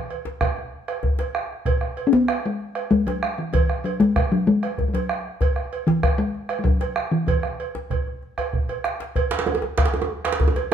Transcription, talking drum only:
0.00 0.38 E3 medium
2.07 2.14 C#4 medium
2.13 2.47 B3 medium
2.46 2.90 G#3 medium
2.91 3.08 G#3 medium
3.07 3.40 F#3 medium
3.38 3.52 E3 medium
3.53 3.86 E3 medium
3.84 3.99 F#3 medium
4.00 4.33 G#3 medium
4.32 4.49 F#3 medium
4.47 4.88 G#3 medium
4.88 4.95 G#3 medium
4.94 5.29 F#3 medium
5.87 6.20 E3 medium
6.18 6.59 G#3 loud
6.59 6.65 G#3 medium
6.64 7.13 F#3 medium
7.11 7.26 E3 medium
7.27 7.86 E3 medium

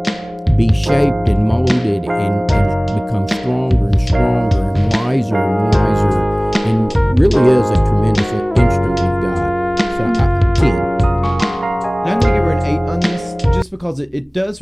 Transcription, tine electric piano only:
0.00 0.55 F3 medium
0.00 0.55 D#4 medium
0.00 0.56 G#4 medium
0.00 0.56 C5 medium
0.00 2.50 C#5 soft
0.00 0.57 F5 medium
0.00 2.51 F#5 soft
0.86 1.85 F3 medium
0.86 1.85 D#4 medium
0.86 1.86 G#4 medium
0.86 1.86 C5 medium
0.86 1.87 F5 medium
2.06 2.40 F3 medium
2.06 2.41 D#4 medium
2.06 2.41 G#4 medium
2.06 2.42 C5 medium
2.06 2.42 F5 medium
2.49 2.56 F3 medium
2.49 3.80 D#4 medium
2.49 3.80 A#4 medium
2.49 3.81 C#5 medium
2.49 3.81 F5 medium
2.55 3.82 F#3 medium
4.11 5.10 F#3 medium
4.11 5.10 D#4 medium
4.11 5.11 A#4 medium
4.11 5.11 C#5 medium
4.11 5.12 F5 medium
5.31 5.65 F#3 medium
5.31 5.66 D#4 medium
5.31 5.66 A#4 medium
5.31 5.67 C#5 medium
5.31 5.67 F5 medium
5.72 7.03 G#3 medium
5.72 7.03 D#4 medium
5.72 7.04 F#4 medium
5.72 7.04 A#4 medium
5.72 7.05 C5 medium
7.33 8.33 G#3 medium
7.33 8.33 D#4 medium
7.33 8.34 F#4 medium
7.33 8.34 A#4 medium
7.33 8.35 C5 medium
8.55 9.87 F#3 medium
8.55 9.87 C#4 medium
8.55 9.87 G#4 medium
8.55 9.88 A#4 medium
8.55 9.88 F5 medium
10.59 11.58 F#3 medium
10.59 11.59 C#4 medium
10.59 11.59 G#4 medium
10.59 11.59 A#4 medium
10.59 11.02 F5 medium
11.03 11.23 A#5 medium
11.03 11.23 D#6 medium
11.23 11.40 G#5 medium
11.23 11.40 C#6 medium
11.40 11.62 F#5 medium
11.40 11.62 C6 medium
11.63 11.80 F5 medium
11.63 11.80 A#5 medium
11.84 12.04 D#5 soft
11.84 12.04 G#5 medium
12.06 12.43 C#5 medium
12.06 12.43 F#5 medium
12.21 13.52 F3 medium
12.21 13.52 D#4 medium
12.21 13.53 G#4 medium
12.21 13.53 C5 medium
12.21 13.54 F5 medium

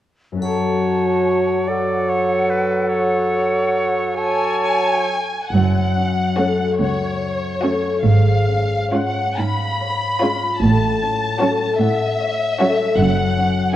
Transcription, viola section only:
6.38 6.69 A3 soft
6.38 6.69 C#4 soft
7.63 7.94 A3 soft
7.63 7.94 C#4 soft
8.93 9.26 G#3 soft
8.93 9.26 C#4 soft
10.22 10.52 G#3 soft
10.22 10.52 C#4 soft
11.41 11.70 F#3 soft
11.41 11.70 C#4 soft
12.60 12.88 F#3 soft
12.60 12.88 C#4 soft

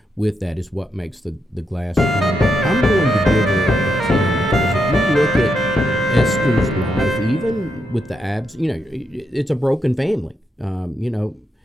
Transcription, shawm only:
1.98 2.18 F5 medium
2.21 2.30 D#5 medium
2.41 2.64 D5 medium
2.63 2.81 C5 medium
2.82 3.07 D5 medium
3.05 3.24 D#5 medium
3.25 3.45 C5 medium
3.46 3.69 D5 medium
3.68 4.02 C5 medium
4.00 4.12 A#4 medium
4.11 4.52 A4 medium
4.52 4.71 F5 medium
4.74 4.92 D#5 medium
4.93 5.12 D5 medium
5.15 5.37 C5 medium
5.36 5.55 D5 medium
5.55 5.75 C5 medium
5.77 6.75 C5 medium
6.98 7.17 C5 medium

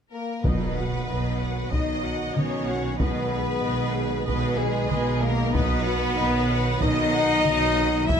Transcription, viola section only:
0.45 0.74 D#4 medium
0.45 0.74 D#5 soft
0.77 1.09 F#4 soft
0.77 1.09 F#5 soft
1.08 1.40 D#4 soft
1.08 1.40 D#5 soft
1.40 1.72 F#4 soft
1.40 1.72 F#5 soft
1.72 2.02 D#4 soft
1.72 2.01 D#5 medium
2.03 2.35 F#4 soft
2.03 2.35 F#5 soft
2.34 2.67 D#4 medium
2.34 2.67 D#5 medium
2.67 2.99 F#4 soft
2.67 2.99 F#5 soft
2.99 3.29 B4 medium
2.99 3.29 D#5 soft
3.30 3.63 G#4 medium
3.30 3.61 B4 medium
3.63 3.92 B4 medium
3.63 3.95 D#5 medium
3.93 4.26 G#4 medium
3.93 4.24 B4 medium
4.25 4.56 B4 medium
4.25 4.56 D#5 medium
4.57 4.90 G#4 medium
4.57 4.87 B4 medium
4.88 5.21 B4 medium
4.88 5.21 D#5 medium
5.21 5.54 B3 medium
5.21 5.54 G#4 medium
5.51 5.82 D#4 medium
5.51 5.82 D#5 medium
5.83 6.17 F#4 medium
5.83 6.17 F#5 medium
6.16 6.49 D#4 medium
6.16 6.49 D#5 medium
6.47 6.81 F#4 medium
6.47 6.81 F#5 medium
6.80 7.11 D#4 medium
6.80 7.11 D#5 medium
7.12 7.45 F#4 medium
7.12 7.45 F#5 medium
7.44 7.77 D#4 medium
7.44 7.77 D#5 medium
7.77 8.09 F#4 medium
7.77 8.09 F#5 medium
8.07 8.20 E4 medium
8.07 8.20 E5 medium

